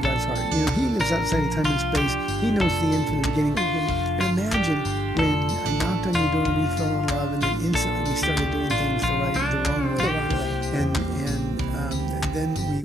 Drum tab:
TB |-x-x-x-x|-x-x-x-x|-x-x-x-x|-x-x-x-x|
CP |--x---x-|--x---x-|--x---x-|--x---x-|
BD |o-o-o-o-|o-o-o-o-|o-o-o-o-|o-o-o-o-|

TB |-x-x-x-x|
CP |--x---x-|
BD |o-o-o-o-|